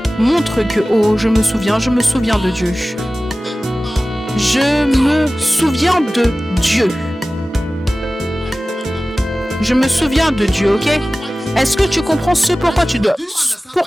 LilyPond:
<<
  \new Staff \with { instrumentName = "Clean electric guitar" } { \time 4/4 \key a \minor \tempo 4 = 92 r16 <c' e' b'>16 <c' e' b'>16 r8 <c' e' b'>16 <c' e' b'>16 r8. <c' e' b'>16 r8. <dis' a' b'>16 r16 | r16 <dis' a' b'>16 <dis' a' b'>16 r8 <dis' a' b'>16 <dis' a' b'>16 r8. <dis' a' b'>16 r8. <d' a' b'>16 r16 | r16 <d' a' b'>16 <d' a' b'>16 r8 <d' a' b'>16 <d' a' b'>16 r8. <d' a' b'>16 r8. <d' a' b'>16 r16 | r16 <e' a' c''>16 <e' a' c''>16 r8 <e' a' c''>16 <e' a' c''>16 r8. <e' a' c''>16 r8. <e' a' c''>16 r16 |
r16 <c' e' b'>16 <c' e' b'>16 r8 <c' e' b'>16 <c' e' b'>16 r8. <c' e' b'>16 r8 <c' e' b'>16 <dis' a' b'>16 r16 | }
  \new Staff \with { instrumentName = "Alto saxophone" } { \time 4/4 \key a \minor e'4. e'2 r8 | r8 fis'8 aes'8 fis'8 fis'4 b'4 | a'4 g'8 a'8 e'4. r8 | a'4 c''8 a'8 c''4 b'8 a'8 |
g'4. g'2 r8 | }
  \new Staff \with { instrumentName = "Tine electric piano" } { \time 4/4 \key a \minor <a c' e' b'>8 <a c' e' a'>8 <a c' e' b'>8 <a c' e' b'>8 <a c' e' b'>8 <a c' e' c''>8 <a c' e' b'>8 <a dis' fis' b'>8~ | <a dis' fis' b'>8 <a dis' fis' b'>8 <a dis' fis' b'>8 <a dis' fis' b'>8 <a dis' fis' b'>8 <a dis' fis' b'>8 <a dis' fis' b'>8 <a d' e' b'>8~ | <a d' e' b'>8 <a d' e' b'>8 <a d' e' a'>8 <a d' e' b'>8 <a d' e' b'>8 <a d' e' b'>8 <a d' e' b'>8 <a d' e' b'>8 | <a e' f' c''>8 <a e' f' g'>8 <a e' f' c''>8 <a e' f' c''>8 <a e' f' c''>8 <a e' f' c''>8 <a e' f' c''>8 <a e' f' c''>8 |
<a c' e' b'>8 <a c' e' b'>8 <a c' e' b'>8 <a c' e' g'>8 <a c' e' b'>8 <a c' e' d''>8 <a c' e' b'>8 <a dis' fis' b'>8 | }
  \new Staff \with { instrumentName = "Tine electric piano" } { \clef bass \time 4/4 \key a \minor a,4. r2 b,8~ | b,4 r2 r8 e8~ | e4 r2. | r1 |
a,4. r2 b,8 | }
  \new Staff \with { instrumentName = "FM bass" } { \clef bass \time 4/4 \key a \minor a,,8 a,,8. r16 a,,8 a,,8 a,,8 a,,8 b,,8~ | b,,8 b,,8. r16 b,,8 b,,8 b,,8 b,,8 e,8~ | e,8 e,8. r16 e,8 e,8 e,8 e,8 e,8 | f,,8 f,,8. r16 f,,8 f,,8 f,,8 f,,8 g,,8 |
a,,8 a,,8. r16 a,,8 a,,8 a,,8 a,,8 b,,8 | }
  \new DrumStaff \with { instrumentName = "Drums" } \drummode { \time 4/4 <hh bd>8 hh16 hh16 <hh ss>8 hh8 <hh bd>8 hh8 <hh ss>8 <hh bd>8 | hh8 hh16 hh16 <hh ss>8 hh8 <hh bd>8 hh8 <hh ss>8 <hh bd>8 | hh8 hh8 <hh ss>16 hh16 <hh bd>8 <hh bd>8 hh8 <hh ss>8 <hh bd>8 | <hh bd>8 hh8 <hh ss>16 hh16 hh8 <hh bd>8 hh8 <hh ss>8 <hh bd>8 |
<hh bd>8 hh8 <hh ss>8 hh8 <hh bd>8 hh8 <hh ss>8 <hh bd>8 | }
>>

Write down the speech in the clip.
montre que, oh, je me souviens, je me souviens de Dieu. Je me souviens de Dieu. Je me souviens de Dieu, ok? Est-ce que tu comprends ce pourquoi tu dois...